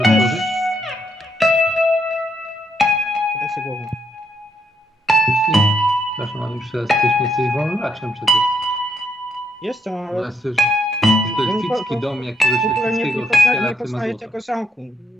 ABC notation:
X:1
M:6/8
L:1/8
Q:3/8=44
K:G#phr
V:1 name="Clean electric guitar"
f2 z e3 | g4- g a | b2 z g3 | b4- b g |
b2 z a2 g |]
V:2 name="Cello" clef=bass
A,,6- | A,,6 | G,,6- | G,,6 |
A,,6 |]